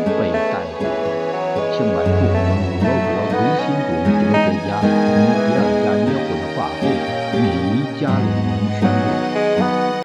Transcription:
Already playing: G#3 G#4
0.06 A3 B3 C#4 G#4 B4 C#5
0.34 A3
0.80 E3 C#4 G#4 B4
1.05 E3
1.33 F#3
1.55 G#3 C#4 G#4 B4
2.05 F#2 E3 A3 C#4 F#4 E5
2.34 A3
2.80 F#3 A3 D#4
2.84 A3
3.04 B2 B4 D#5
3.30 F#3 A3 D#4
3.34 B3
3.59 C#4
4.05 E3 G#3 B3 D#4 G#4 D#5 G#5
4.34 D#4
4.81 D#3 G#3 B3 D#4
5.07 B2
5.34 E3
5.57 G#3 B3 D#4
5.61 G#3
6.06 D#3 A#3 C#4 G4 A#4 G5
6.81 A#3 C#4 G4
7.07 A#2
7.32 A#3 C#4 G4
8.06 G#2 F#3 B3 D#4 G#4 D#5 F#5
8.81 F#3 B3 D#4
9.08 D#3
9.35 G#3
9.56 F#3 B3 D#4
9.61 B3

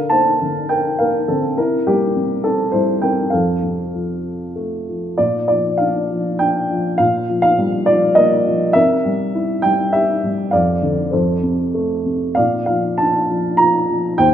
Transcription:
Already playing: D3 A#4 F5
0.10 A#3 C5 A5
0.41 D3
0.69 A#4 G5
0.99 A#3 A#4 F5
1.28 D3 C4 A4
1.57 C3 E4 A#4
1.87 G3 A#3 G4
2.16 C3
2.44 C4 A4
2.72 G3 E4 C5
3.02 C3 A#4 G5
3.30 F2 A4 F5
3.63 C3
3.94 F3
4.56 A3
4.88 F3
5.18 A#2 F4 D5
5.48 F3 D5
5.78 D4 F5
6.10 F3
6.39 D4 G5
6.71 F3
6.98 A#2 F5
7.29 F3
7.42 F5
7.58 G3
7.86 F3 D5
8.15 A#3 D#5
8.46 F3
8.73 C3 A#4 E5
9.05 G3
9.35 E4
9.62 G3 G5
9.93 G4 E5
10.24 G3
10.51 F2 D5 F5
10.82 D3
11.11 F2 A4 C5
11.43 C3
11.74 A3
12.06 C3
12.35 A#2 D5 F5
12.66 F3 F5
12.98 D4 A5
13.29 F3
13.57 F4 A#5
13.89 F3
14.18 D#2 C5 G5

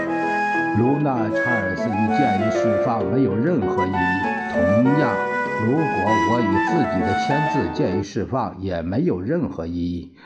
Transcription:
Already playing: E1
0.07 E3 E4 E5 G#5
0.21 G#3 G#4 B4
0.54 B1 E3 E4 E5
0.85 G#3 G#4 B4
1.00 A1
1.16 E3 E4 E5
1.31 C#5
1.47 E3 E4 E5
1.77 A2 A3 A4 C#5 E5
1.89 F#5
1.93 G#5
2.07 A3 A4 C#5 F#5
2.23 G2
2.38 F3 F4 E5 F5
2.54 F3 F4 D5 F5
2.85 A#3 A#4 D5
2.99 C2 G3 G4 A#4
3.31 C2 G3 G4 A#4
3.47 D2
3.61 F#3 F#4 F#5
3.77 B5
3.93 F#3 F#4 F#5 A5
4.23 A1 A3 A4 C#5 G#5
4.38 F#5
4.54 A3 A4 D5
4.69 G#1
4.84 F#3 F#4 B4 F#5
5.01 F#3 F#4 F#5
5.30 B3 B4 D5
5.45 C#2 G#3 G#4 B4
5.76 G#3 G#4 B4 G#5
5.92 F#2
6.06 E3 E4 E5 B5
6.38 E3 E4 E5
6.53 A5
6.68 C#2 A3 A4 C#5 F#5
6.84 E5
6.99 A3 A4 C#5 F#5
7.15 D#2
7.31 D#3 D#4 D#5 A5
7.46 D#3 D#4 D#5
7.76 F#3 F#4 A4
7.91 D2 F#3 F#4 A4

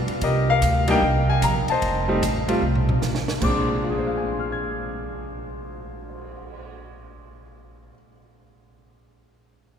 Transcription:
0.07 muted upright bass stroke, ride
0.21 C2 G4 A#4 D#5, kick, ride
0.50 A#4 F5
0.62 D2, kick, hi-hat pedal, ride
0.88 G3 A#3 D4 D#4 A#4 D#5 G5, ride
1.02 C2, kick
1.30 G#5
1.42 A#1 A#5, kick, hi-hat pedal, ride
1.68 C5 D#5 A5, muted upright bass stroke, ride
1.82 F1, kick, ride
2.08 G3 A3 C4 D#4
2.22 A1, kick, hi-hat pedal, ride
2.48 G3 A3 C4 F4, ride
2.62 C2
2.75 floor tom
2.89 floor tom
3.02 A1, snare, hi-hat pedal
3.15 snare
3.28 snare
3.41 A#1 A#2 G#3 C4 D4 D6, kick, crash
3.68 cymbal swell
3.82 F4
3.90 G#4
3.98 C5
4.07 F5
4.17 G#5
4.28 C6
4.39 F6
4.52 G#6

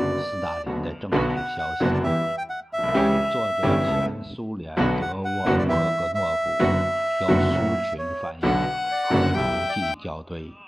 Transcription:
Already playing: F#1 F#2 D3 F#3 B3 D5
0.00 F#1 B3 D4 F#4
0.66 B1 B2 D3 F#3 B3 D4 F#4
1.12 B1 B2 D3 F#3 B3 D4 F#4
1.36 F#5
1.59 F#5
1.80 F#1 F#2 D3 F#3 B3 D4 F#4
1.93 D5
2.03 E2 E3 G3 B3 E4 G4 E5
2.38 G5
2.50 F#5
2.73 B1 E5
2.78 A#1
2.83 B1
2.88 C2
2.94 C#2 C#3 E3 G3 C#4 E4 G4
3.63 G1 G2 E3 G3 C#4 E4 G4
3.86 C#2 C#3 A3 B3 C#4 E4 A4
4.77 B1 B2 D3 F#3 B3 D4 F#4
5.02 F#5
5.25 F#5
5.46 F#1 F#2 D3 F#3 B3 D4 F#4
5.58 D5
5.68 E2 E3 G3 B3 E4 G4 E5
6.15 E5
6.59 F#1 F#2 D3 F#3 B3 D4 F#4
7.28 F#1 F#2 D3 F#3 B3 D4 F#4
7.51 F#1 F#2 C#3 F#3 A#3 C#4 F#4
7.99 C#5
8.43 B1 B2 D3 F#3 B3 D4 F#4 F#5
8.91 D5
9.10 F#1 F#2 D3 F#3 B3 D4 F#4
9.26 F#5
9.34 B1 B2 E3 G3 B3 E4 G4 E5 G5
9.69 D5
9.82 E5

